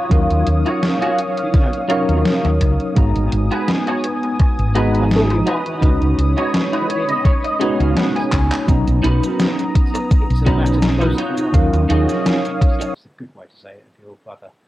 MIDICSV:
0, 0, Header, 1, 8, 480
1, 0, Start_track
1, 0, Key_signature, -6, "minor"
1, 0, Tempo, 714286
1, 75, Time_signature, 4, 2, 24, 8
1, 8701, End_track
2, 0, Start_track
2, 0, Title_t, "Analog synth pad"
2, 0, Program_c, 0, 89
2, 0, Note_on_c, 0, 73, 75
2, 0, Note_on_c, 0, 77, 66
2, 0, Note_on_c, 0, 87, 85
2, 1968, Note_off_c, 0, 87, 0
2, 1971, Note_off_c, 0, 73, 0
2, 1971, Note_off_c, 0, 77, 0
2, 1990, Note_on_c, 0, 59, 83
2, 1990, Note_on_c, 0, 80, 75
2, 1992, Note_on_c, 0, 87, 89
2, 3655, Note_off_c, 0, 80, 0
2, 3656, Note_off_c, 0, 59, 0
2, 3672, Note_on_c, 0, 83, 69
2, 3674, Note_on_c, 0, 73, 75
2, 5806, Note_off_c, 0, 87, 0
2, 5812, Note_off_c, 0, 83, 0
2, 5813, Note_off_c, 0, 73, 0
2, 5830, Note_on_c, 0, 82, 76
2, 5830, Note_on_c, 0, 87, 92
2, 5832, Note_on_c, 0, 59, 82
2, 7496, Note_off_c, 0, 82, 0
2, 7497, Note_off_c, 0, 59, 0
2, 7510, Note_on_c, 0, 73, 75
2, 7512, Note_on_c, 0, 77, 67
2, 8701, Note_off_c, 0, 73, 0
2, 8701, Note_off_c, 0, 77, 0
2, 8701, Note_off_c, 0, 87, 0
2, 8701, End_track
3, 0, Start_track
3, 0, Title_t, "Clean electric guitar"
3, 0, Program_c, 1, 27
3, 0, Note_on_c, 1, 65, 87
3, 0, Note_on_c, 1, 66, 80
3, 0, Note_on_c, 1, 73, 96
3, 313, Note_off_c, 1, 65, 0
3, 316, Note_off_c, 1, 66, 0
3, 318, Note_off_c, 1, 73, 0
3, 441, Note_on_c, 1, 65, 112
3, 445, Note_on_c, 1, 66, 100
3, 448, Note_on_c, 1, 73, 121
3, 554, Note_off_c, 1, 65, 0
3, 555, Note_off_c, 1, 66, 0
3, 557, Note_off_c, 1, 73, 0
3, 679, Note_on_c, 1, 65, 87
3, 682, Note_on_c, 1, 66, 83
3, 686, Note_on_c, 1, 68, 95
3, 793, Note_off_c, 1, 65, 0
3, 794, Note_off_c, 1, 66, 0
3, 796, Note_off_c, 1, 68, 0
3, 1268, Note_on_c, 1, 65, 113
3, 1273, Note_on_c, 1, 66, 103
3, 1276, Note_on_c, 1, 73, 123
3, 1456, Note_off_c, 1, 65, 0
3, 1459, Note_off_c, 1, 66, 0
3, 1460, Note_off_c, 1, 73, 0
3, 2358, Note_on_c, 1, 66, 117
3, 2363, Note_on_c, 1, 68, 104
3, 2366, Note_on_c, 1, 71, 122
3, 2472, Note_off_c, 1, 66, 0
3, 2474, Note_off_c, 1, 68, 0
3, 2476, Note_off_c, 1, 71, 0
3, 2600, Note_on_c, 1, 66, 87
3, 2603, Note_on_c, 1, 68, 84
3, 2607, Note_on_c, 1, 73, 100
3, 2713, Note_off_c, 1, 66, 0
3, 2714, Note_off_c, 1, 68, 0
3, 2717, Note_off_c, 1, 73, 0
3, 3190, Note_on_c, 1, 66, 110
3, 3194, Note_on_c, 1, 68, 104
3, 3197, Note_on_c, 1, 71, 119
3, 3377, Note_off_c, 1, 66, 0
3, 3379, Note_off_c, 1, 68, 0
3, 3380, Note_off_c, 1, 71, 0
3, 3672, Note_on_c, 1, 63, 88
3, 3676, Note_on_c, 1, 66, 82
3, 3679, Note_on_c, 1, 71, 100
3, 4153, Note_off_c, 1, 63, 0
3, 4155, Note_off_c, 1, 66, 0
3, 4157, Note_off_c, 1, 71, 0
3, 4280, Note_on_c, 1, 63, 112
3, 4283, Note_on_c, 1, 66, 104
3, 4287, Note_on_c, 1, 73, 117
3, 4393, Note_off_c, 1, 63, 0
3, 4395, Note_off_c, 1, 66, 0
3, 4396, Note_off_c, 1, 73, 0
3, 4519, Note_on_c, 1, 63, 85
3, 4522, Note_on_c, 1, 66, 78
3, 4525, Note_on_c, 1, 71, 99
3, 4629, Note_off_c, 1, 71, 0
3, 4632, Note_off_c, 1, 63, 0
3, 4632, Note_on_c, 1, 73, 75
3, 4634, Note_off_c, 1, 66, 0
3, 4753, Note_off_c, 1, 73, 0
3, 4765, Note_on_c, 1, 75, 59
3, 4866, Note_off_c, 1, 75, 0
3, 4872, Note_on_c, 1, 73, 78
3, 4993, Note_off_c, 1, 73, 0
3, 5002, Note_on_c, 1, 75, 73
3, 5108, Note_on_c, 1, 63, 115
3, 5112, Note_on_c, 1, 66, 106
3, 5116, Note_on_c, 1, 73, 123
3, 5226, Note_off_c, 1, 75, 0
3, 5242, Note_on_c, 1, 77, 70
3, 5296, Note_off_c, 1, 63, 0
3, 5298, Note_off_c, 1, 66, 0
3, 5300, Note_off_c, 1, 73, 0
3, 5346, Note_off_c, 1, 77, 0
3, 5353, Note_on_c, 1, 78, 74
3, 5474, Note_off_c, 1, 78, 0
3, 5482, Note_on_c, 1, 80, 70
3, 5809, Note_off_c, 1, 80, 0
3, 6065, Note_on_c, 1, 63, 115
3, 6070, Note_on_c, 1, 66, 99
3, 6071, Note_on_c, 1, 70, 107
3, 6074, Note_on_c, 1, 71, 127
3, 6375, Note_off_c, 1, 63, 0
3, 6376, Note_off_c, 1, 66, 0
3, 6377, Note_off_c, 1, 70, 0
3, 6379, Note_off_c, 1, 71, 0
3, 7027, Note_on_c, 1, 63, 113
3, 7029, Note_on_c, 1, 66, 98
3, 7034, Note_on_c, 1, 71, 120
3, 7035, Note_on_c, 1, 70, 95
3, 7215, Note_off_c, 1, 63, 0
3, 7217, Note_off_c, 1, 66, 0
3, 7218, Note_off_c, 1, 70, 0
3, 7219, Note_off_c, 1, 71, 0
3, 7395, Note_on_c, 1, 63, 87
3, 7399, Note_on_c, 1, 66, 85
3, 7403, Note_on_c, 1, 71, 96
3, 7404, Note_on_c, 1, 70, 66
3, 7503, Note_off_c, 1, 63, 0
3, 7507, Note_off_c, 1, 66, 0
3, 7510, Note_on_c, 1, 63, 93
3, 7514, Note_off_c, 1, 70, 0
3, 7514, Note_on_c, 1, 65, 76
3, 7515, Note_off_c, 1, 71, 0
3, 7515, Note_on_c, 1, 66, 82
3, 7518, Note_on_c, 1, 73, 105
3, 7904, Note_off_c, 1, 63, 0
3, 7904, Note_off_c, 1, 65, 0
3, 7906, Note_off_c, 1, 66, 0
3, 7907, Note_off_c, 1, 73, 0
3, 7989, Note_on_c, 1, 63, 115
3, 7994, Note_on_c, 1, 65, 94
3, 7996, Note_on_c, 1, 68, 127
3, 7997, Note_on_c, 1, 66, 92
3, 8297, Note_off_c, 1, 63, 0
3, 8298, Note_off_c, 1, 65, 0
3, 8299, Note_off_c, 1, 66, 0
3, 8300, Note_off_c, 1, 68, 0
3, 8701, End_track
4, 0, Start_track
4, 0, Title_t, "Tine electric piano"
4, 0, Program_c, 2, 4
4, 0, Control_c, 2, 64, 127
4, 61, Note_on_c, 2, 54, 80
4, 67, Note_on_c, 2, 61, 73
4, 70, Note_on_c, 2, 63, 71
4, 76, Note_on_c, 2, 77, 72
4, 80, Note_on_c, 2, 70, 83
4, 1241, Note_off_c, 2, 54, 0
4, 1244, Note_off_c, 2, 61, 0
4, 1246, Note_off_c, 2, 63, 0
4, 1249, Note_off_c, 2, 77, 0
4, 1251, Note_off_c, 2, 70, 0
4, 1265, Note_on_c, 2, 54, 93
4, 1271, Note_on_c, 2, 61, 84
4, 1276, Note_on_c, 2, 63, 82
4, 1281, Note_on_c, 2, 77, 88
4, 1286, Note_on_c, 2, 70, 100
4, 1963, Note_off_c, 2, 54, 0
4, 1966, Note_off_c, 2, 61, 0
4, 1969, Note_off_c, 2, 63, 0
4, 1971, Note_off_c, 2, 77, 0
4, 1973, Note_off_c, 2, 70, 0
4, 1982, Note_on_c, 2, 56, 77
4, 1987, Note_on_c, 2, 59, 76
4, 1993, Note_on_c, 2, 63, 75
4, 1997, Note_on_c, 2, 66, 73
4, 2003, Control_c, 2, 64, 0
4, 2003, Note_on_c, 2, 82, 92
4, 2136, Control_c, 2, 64, 127
4, 3162, Note_off_c, 2, 56, 0
4, 3164, Note_off_c, 2, 59, 0
4, 3167, Note_off_c, 2, 63, 0
4, 3169, Note_off_c, 2, 66, 0
4, 3172, Note_off_c, 2, 82, 0
4, 3189, Note_on_c, 2, 56, 95
4, 3190, Note_on_c, 2, 59, 87
4, 3194, Note_on_c, 2, 63, 83
4, 3195, Note_on_c, 2, 66, 88
4, 3199, Note_on_c, 2, 82, 104
4, 3658, Note_off_c, 2, 56, 0
4, 3659, Note_off_c, 2, 59, 0
4, 3661, Note_off_c, 2, 63, 0
4, 3662, Note_off_c, 2, 66, 0
4, 3663, Note_off_c, 2, 82, 0
4, 3683, Control_c, 2, 64, 0
4, 3794, Control_c, 2, 64, 127
4, 3905, Note_on_c, 2, 56, 77
4, 3910, Note_on_c, 2, 61, 73
4, 3914, Note_on_c, 2, 63, 73
4, 3920, Note_on_c, 2, 66, 73
4, 3925, Note_on_c, 2, 71, 90
4, 5083, Note_off_c, 2, 56, 0
4, 5086, Note_off_c, 2, 61, 0
4, 5088, Note_off_c, 2, 63, 0
4, 5091, Note_off_c, 2, 66, 0
4, 5093, Note_off_c, 2, 71, 0
4, 5104, Note_on_c, 2, 56, 97
4, 5108, Note_on_c, 2, 61, 89
4, 5114, Note_on_c, 2, 63, 84
4, 5118, Note_on_c, 2, 66, 89
4, 5124, Note_on_c, 2, 59, 102
4, 5803, Note_off_c, 2, 56, 0
4, 5805, Note_off_c, 2, 61, 0
4, 5808, Note_off_c, 2, 63, 0
4, 5810, Note_off_c, 2, 66, 0
4, 5813, Note_off_c, 2, 59, 0
4, 5825, Note_on_c, 2, 54, 80
4, 5832, Note_on_c, 2, 59, 75
4, 5837, Note_on_c, 2, 61, 73
4, 5840, Note_on_c, 2, 63, 72
4, 5844, Control_c, 2, 64, 0
4, 5846, Note_on_c, 2, 82, 86
4, 5959, Control_c, 2, 64, 127
4, 7003, Note_off_c, 2, 54, 0
4, 7007, Note_off_c, 2, 59, 0
4, 7009, Note_off_c, 2, 61, 0
4, 7011, Note_off_c, 2, 63, 0
4, 7014, Note_off_c, 2, 82, 0
4, 7029, Note_on_c, 2, 54, 93
4, 7031, Note_on_c, 2, 59, 88
4, 7034, Note_on_c, 2, 61, 89
4, 7037, Note_on_c, 2, 63, 91
4, 7039, Note_on_c, 2, 82, 106
4, 7499, Note_off_c, 2, 54, 0
4, 7500, Note_off_c, 2, 59, 0
4, 7501, Note_off_c, 2, 61, 0
4, 7502, Note_off_c, 2, 63, 0
4, 7503, Note_off_c, 2, 82, 0
4, 7525, Control_c, 2, 64, 0
4, 7632, Control_c, 2, 64, 127
4, 7745, Note_on_c, 2, 54, 81
4, 7751, Note_on_c, 2, 61, 73
4, 7755, Note_on_c, 2, 63, 74
4, 7760, Note_on_c, 2, 77, 75
4, 7765, Note_on_c, 2, 70, 92
4, 8701, Note_off_c, 2, 54, 0
4, 8701, Note_off_c, 2, 61, 0
4, 8701, Note_off_c, 2, 63, 0
4, 8701, Note_off_c, 2, 70, 0
4, 8701, Note_off_c, 2, 77, 0
4, 8701, End_track
5, 0, Start_track
5, 0, Title_t, "Fretless electric bass"
5, 0, Program_c, 3, 35
5, 75, Note_on_c, 3, 39, 102
5, 175, Note_off_c, 3, 39, 0
5, 204, Note_on_c, 3, 39, 86
5, 290, Note_off_c, 3, 39, 0
5, 315, Note_on_c, 3, 39, 82
5, 415, Note_off_c, 3, 39, 0
5, 1402, Note_on_c, 3, 39, 95
5, 1489, Note_off_c, 3, 39, 0
5, 1642, Note_on_c, 3, 39, 87
5, 1729, Note_off_c, 3, 39, 0
5, 1753, Note_on_c, 3, 37, 79
5, 1854, Note_off_c, 3, 37, 0
5, 1994, Note_on_c, 3, 32, 97
5, 2094, Note_off_c, 3, 32, 0
5, 2122, Note_on_c, 3, 32, 90
5, 2209, Note_off_c, 3, 32, 0
5, 2233, Note_on_c, 3, 32, 86
5, 2334, Note_off_c, 3, 32, 0
5, 3082, Note_on_c, 3, 32, 94
5, 3634, Note_off_c, 3, 32, 0
5, 3914, Note_on_c, 3, 37, 102
5, 4014, Note_off_c, 3, 37, 0
5, 4041, Note_on_c, 3, 37, 88
5, 4129, Note_off_c, 3, 37, 0
5, 4152, Note_on_c, 3, 37, 86
5, 4253, Note_off_c, 3, 37, 0
5, 5242, Note_on_c, 3, 37, 100
5, 5329, Note_off_c, 3, 37, 0
5, 5594, Note_on_c, 3, 37, 90
5, 5694, Note_off_c, 3, 37, 0
5, 5833, Note_on_c, 3, 35, 100
5, 5934, Note_off_c, 3, 35, 0
5, 5961, Note_on_c, 3, 35, 88
5, 6049, Note_off_c, 3, 35, 0
5, 6074, Note_on_c, 3, 35, 86
5, 6174, Note_off_c, 3, 35, 0
5, 6923, Note_on_c, 3, 35, 98
5, 7474, Note_off_c, 3, 35, 0
5, 7754, Note_on_c, 3, 39, 98
5, 7854, Note_off_c, 3, 39, 0
5, 7882, Note_on_c, 3, 39, 93
5, 7969, Note_off_c, 3, 39, 0
5, 7993, Note_on_c, 3, 39, 83
5, 8094, Note_off_c, 3, 39, 0
5, 8701, End_track
6, 0, Start_track
6, 0, Title_t, "Muted clean electric guitar strokes"
6, 920, Note_on_c, 9, 29, 31
6, 988, Note_off_c, 9, 29, 0
6, 1033, Note_on_c, 9, 29, 33
6, 1100, Note_off_c, 9, 29, 0
6, 1638, Note_on_c, 9, 29, 86
6, 1706, Note_off_c, 9, 29, 0
6, 1751, Note_on_c, 9, 29, 32
6, 1818, Note_off_c, 9, 29, 0
6, 2839, Note_on_c, 9, 29, 32
6, 2906, Note_off_c, 9, 29, 0
6, 2951, Note_on_c, 9, 29, 33
6, 3018, Note_off_c, 9, 29, 0
6, 3559, Note_on_c, 9, 29, 90
6, 3626, Note_off_c, 9, 29, 0
6, 4759, Note_on_c, 9, 29, 32
6, 4826, Note_off_c, 9, 29, 0
6, 4869, Note_on_c, 9, 29, 34
6, 4936, Note_off_c, 9, 29, 0
6, 5479, Note_on_c, 9, 29, 87
6, 5546, Note_off_c, 9, 29, 0
6, 5590, Note_on_c, 9, 29, 32
6, 5657, Note_off_c, 9, 29, 0
6, 6679, Note_on_c, 9, 29, 88
6, 6747, Note_off_c, 9, 29, 0
6, 6788, Note_on_c, 9, 29, 34
6, 6855, Note_off_c, 9, 29, 0
6, 8599, Note_on_c, 9, 29, 82
6, 8666, Note_off_c, 9, 29, 0
6, 8701, End_track
7, 0, Start_track
7, 0, Title_t, "Muted fretless electric bass strokes"
7, 2953, Note_on_c, 9, 29, 41
7, 3021, Note_off_c, 9, 29, 0
7, 6795, Note_on_c, 9, 29, 44
7, 6862, Note_off_c, 9, 29, 0
7, 8701, End_track
8, 0, Start_track
8, 0, Title_t, "Drums"
8, 75, Note_on_c, 9, 36, 114
8, 75, Note_on_c, 9, 42, 63
8, 142, Note_off_c, 9, 36, 0
8, 143, Note_off_c, 9, 42, 0
8, 205, Note_on_c, 9, 42, 38
8, 272, Note_off_c, 9, 42, 0
8, 313, Note_on_c, 9, 42, 84
8, 380, Note_off_c, 9, 42, 0
8, 443, Note_on_c, 9, 42, 37
8, 510, Note_off_c, 9, 42, 0
8, 556, Note_on_c, 9, 38, 114
8, 556, Note_on_c, 9, 42, 63
8, 624, Note_off_c, 9, 38, 0
8, 624, Note_off_c, 9, 42, 0
8, 686, Note_on_c, 9, 42, 38
8, 753, Note_off_c, 9, 42, 0
8, 796, Note_on_c, 9, 42, 85
8, 863, Note_off_c, 9, 42, 0
8, 923, Note_on_c, 9, 42, 38
8, 990, Note_off_c, 9, 42, 0
8, 1034, Note_on_c, 9, 36, 121
8, 1034, Note_on_c, 9, 38, 35
8, 1034, Note_on_c, 9, 42, 60
8, 1101, Note_off_c, 9, 36, 0
8, 1101, Note_off_c, 9, 38, 0
8, 1101, Note_off_c, 9, 42, 0
8, 1164, Note_on_c, 9, 42, 35
8, 1232, Note_off_c, 9, 42, 0
8, 1276, Note_on_c, 9, 42, 86
8, 1343, Note_off_c, 9, 42, 0
8, 1405, Note_on_c, 9, 42, 38
8, 1472, Note_off_c, 9, 42, 0
8, 1515, Note_on_c, 9, 38, 115
8, 1515, Note_on_c, 9, 42, 62
8, 1582, Note_off_c, 9, 38, 0
8, 1582, Note_off_c, 9, 42, 0
8, 1644, Note_on_c, 9, 42, 36
8, 1711, Note_off_c, 9, 42, 0
8, 1753, Note_on_c, 9, 42, 88
8, 1754, Note_on_c, 9, 36, 60
8, 1820, Note_off_c, 9, 42, 0
8, 1821, Note_off_c, 9, 36, 0
8, 1881, Note_on_c, 9, 42, 37
8, 1948, Note_off_c, 9, 42, 0
8, 1992, Note_on_c, 9, 42, 63
8, 1994, Note_on_c, 9, 36, 105
8, 2059, Note_off_c, 9, 42, 0
8, 2061, Note_off_c, 9, 36, 0
8, 2121, Note_on_c, 9, 42, 37
8, 2188, Note_off_c, 9, 42, 0
8, 2232, Note_on_c, 9, 42, 84
8, 2299, Note_off_c, 9, 42, 0
8, 2362, Note_on_c, 9, 42, 37
8, 2429, Note_off_c, 9, 42, 0
8, 2473, Note_on_c, 9, 38, 110
8, 2473, Note_on_c, 9, 42, 64
8, 2541, Note_off_c, 9, 38, 0
8, 2541, Note_off_c, 9, 42, 0
8, 2601, Note_on_c, 9, 42, 38
8, 2668, Note_off_c, 9, 42, 0
8, 2713, Note_on_c, 9, 42, 89
8, 2780, Note_off_c, 9, 42, 0
8, 2842, Note_on_c, 9, 42, 40
8, 2909, Note_off_c, 9, 42, 0
8, 2952, Note_on_c, 9, 42, 62
8, 2954, Note_on_c, 9, 36, 119
8, 3019, Note_off_c, 9, 42, 0
8, 3021, Note_off_c, 9, 36, 0
8, 3082, Note_on_c, 9, 42, 37
8, 3150, Note_off_c, 9, 42, 0
8, 3194, Note_on_c, 9, 42, 87
8, 3261, Note_off_c, 9, 42, 0
8, 3323, Note_on_c, 9, 42, 37
8, 3390, Note_off_c, 9, 42, 0
8, 3435, Note_on_c, 9, 38, 114
8, 3435, Note_on_c, 9, 42, 65
8, 3503, Note_off_c, 9, 38, 0
8, 3503, Note_off_c, 9, 42, 0
8, 3564, Note_on_c, 9, 42, 38
8, 3631, Note_off_c, 9, 42, 0
8, 3675, Note_on_c, 9, 42, 88
8, 3743, Note_off_c, 9, 42, 0
8, 3805, Note_on_c, 9, 42, 38
8, 3872, Note_off_c, 9, 42, 0
8, 3915, Note_on_c, 9, 36, 112
8, 3918, Note_on_c, 9, 42, 66
8, 3982, Note_off_c, 9, 36, 0
8, 3985, Note_off_c, 9, 42, 0
8, 4044, Note_on_c, 9, 42, 40
8, 4112, Note_off_c, 9, 42, 0
8, 4158, Note_on_c, 9, 42, 91
8, 4225, Note_off_c, 9, 42, 0
8, 4285, Note_on_c, 9, 42, 39
8, 4352, Note_off_c, 9, 42, 0
8, 4396, Note_on_c, 9, 38, 111
8, 4396, Note_on_c, 9, 42, 68
8, 4463, Note_off_c, 9, 38, 0
8, 4463, Note_off_c, 9, 42, 0
8, 4525, Note_on_c, 9, 42, 41
8, 4592, Note_off_c, 9, 42, 0
8, 4638, Note_on_c, 9, 42, 93
8, 4705, Note_off_c, 9, 42, 0
8, 4764, Note_on_c, 9, 42, 39
8, 4832, Note_off_c, 9, 42, 0
8, 4874, Note_on_c, 9, 36, 124
8, 4876, Note_on_c, 9, 38, 35
8, 4876, Note_on_c, 9, 42, 64
8, 4941, Note_off_c, 9, 36, 0
8, 4943, Note_off_c, 9, 38, 0
8, 4943, Note_off_c, 9, 42, 0
8, 5004, Note_on_c, 9, 42, 39
8, 5072, Note_off_c, 9, 42, 0
8, 5115, Note_on_c, 9, 42, 95
8, 5182, Note_off_c, 9, 42, 0
8, 5245, Note_on_c, 9, 42, 40
8, 5313, Note_off_c, 9, 42, 0
8, 5354, Note_on_c, 9, 38, 115
8, 5354, Note_on_c, 9, 42, 68
8, 5422, Note_off_c, 9, 38, 0
8, 5422, Note_off_c, 9, 42, 0
8, 5485, Note_on_c, 9, 42, 39
8, 5552, Note_off_c, 9, 42, 0
8, 5593, Note_on_c, 9, 39, 88
8, 5593, Note_on_c, 9, 42, 95
8, 5594, Note_on_c, 9, 36, 60
8, 5660, Note_off_c, 9, 39, 0
8, 5660, Note_off_c, 9, 42, 0
8, 5662, Note_off_c, 9, 36, 0
8, 5723, Note_on_c, 9, 39, 96
8, 5723, Note_on_c, 9, 42, 40
8, 5790, Note_off_c, 9, 39, 0
8, 5790, Note_off_c, 9, 42, 0
8, 5834, Note_on_c, 9, 36, 114
8, 5835, Note_on_c, 9, 42, 72
8, 5835, Note_on_c, 9, 69, 48
8, 5901, Note_off_c, 9, 36, 0
8, 5903, Note_off_c, 9, 42, 0
8, 5903, Note_off_c, 9, 69, 0
8, 5963, Note_on_c, 9, 42, 41
8, 5963, Note_on_c, 9, 69, 28
8, 6031, Note_off_c, 9, 42, 0
8, 6031, Note_off_c, 9, 69, 0
8, 6076, Note_on_c, 9, 42, 96
8, 6143, Note_off_c, 9, 42, 0
8, 6205, Note_on_c, 9, 42, 42
8, 6205, Note_on_c, 9, 69, 58
8, 6272, Note_off_c, 9, 42, 0
8, 6272, Note_off_c, 9, 69, 0
8, 6314, Note_on_c, 9, 38, 115
8, 6314, Note_on_c, 9, 42, 69
8, 6314, Note_on_c, 9, 69, 49
8, 6381, Note_off_c, 9, 38, 0
8, 6381, Note_off_c, 9, 42, 0
8, 6381, Note_off_c, 9, 69, 0
8, 6445, Note_on_c, 9, 42, 43
8, 6445, Note_on_c, 9, 69, 30
8, 6512, Note_off_c, 9, 42, 0
8, 6512, Note_off_c, 9, 69, 0
8, 6554, Note_on_c, 9, 36, 104
8, 6554, Note_on_c, 9, 42, 98
8, 6621, Note_off_c, 9, 36, 0
8, 6622, Note_off_c, 9, 42, 0
8, 6685, Note_on_c, 9, 42, 41
8, 6685, Note_on_c, 9, 69, 58
8, 6753, Note_off_c, 9, 42, 0
8, 6753, Note_off_c, 9, 69, 0
8, 6794, Note_on_c, 9, 36, 126
8, 6794, Note_on_c, 9, 42, 68
8, 6794, Note_on_c, 9, 69, 50
8, 6862, Note_off_c, 9, 36, 0
8, 6862, Note_off_c, 9, 42, 0
8, 6862, Note_off_c, 9, 69, 0
8, 6924, Note_on_c, 9, 42, 41
8, 6924, Note_on_c, 9, 69, 28
8, 6992, Note_off_c, 9, 42, 0
8, 6992, Note_off_c, 9, 69, 0
8, 7033, Note_on_c, 9, 42, 96
8, 7035, Note_on_c, 9, 36, 60
8, 7100, Note_off_c, 9, 42, 0
8, 7102, Note_off_c, 9, 36, 0
8, 7166, Note_on_c, 9, 42, 40
8, 7166, Note_on_c, 9, 69, 60
8, 7233, Note_off_c, 9, 42, 0
8, 7233, Note_off_c, 9, 69, 0
8, 7274, Note_on_c, 9, 38, 122
8, 7274, Note_on_c, 9, 42, 69
8, 7274, Note_on_c, 9, 69, 48
8, 7342, Note_off_c, 9, 38, 0
8, 7342, Note_off_c, 9, 42, 0
8, 7342, Note_off_c, 9, 69, 0
8, 7403, Note_on_c, 9, 42, 40
8, 7403, Note_on_c, 9, 69, 28
8, 7470, Note_off_c, 9, 42, 0
8, 7470, Note_off_c, 9, 69, 0
8, 7516, Note_on_c, 9, 42, 97
8, 7583, Note_off_c, 9, 42, 0
8, 7645, Note_on_c, 9, 42, 43
8, 7645, Note_on_c, 9, 69, 59
8, 7712, Note_off_c, 9, 42, 0
8, 7712, Note_off_c, 9, 69, 0
8, 7755, Note_on_c, 9, 36, 120
8, 7756, Note_on_c, 9, 42, 74
8, 7756, Note_on_c, 9, 69, 47
8, 7822, Note_off_c, 9, 36, 0
8, 7823, Note_off_c, 9, 42, 0
8, 7823, Note_off_c, 9, 69, 0
8, 7886, Note_on_c, 9, 42, 42
8, 7886, Note_on_c, 9, 69, 29
8, 7953, Note_off_c, 9, 42, 0
8, 7953, Note_off_c, 9, 69, 0
8, 7996, Note_on_c, 9, 42, 94
8, 8063, Note_off_c, 9, 42, 0
8, 8124, Note_on_c, 9, 38, 38
8, 8124, Note_on_c, 9, 42, 40
8, 8124, Note_on_c, 9, 69, 55
8, 8191, Note_off_c, 9, 38, 0
8, 8191, Note_off_c, 9, 42, 0
8, 8191, Note_off_c, 9, 69, 0
8, 8237, Note_on_c, 9, 38, 124
8, 8237, Note_on_c, 9, 42, 70
8, 8237, Note_on_c, 9, 69, 47
8, 8305, Note_off_c, 9, 38, 0
8, 8305, Note_off_c, 9, 42, 0
8, 8305, Note_off_c, 9, 69, 0
8, 8365, Note_on_c, 9, 42, 44
8, 8365, Note_on_c, 9, 69, 28
8, 8433, Note_off_c, 9, 42, 0
8, 8433, Note_off_c, 9, 69, 0
8, 8475, Note_on_c, 9, 36, 109
8, 8478, Note_on_c, 9, 42, 94
8, 8542, Note_off_c, 9, 36, 0
8, 8545, Note_off_c, 9, 42, 0
8, 8608, Note_on_c, 9, 42, 42
8, 8608, Note_on_c, 9, 69, 57
8, 8675, Note_off_c, 9, 42, 0
8, 8675, Note_off_c, 9, 69, 0
8, 8701, End_track
0, 0, End_of_file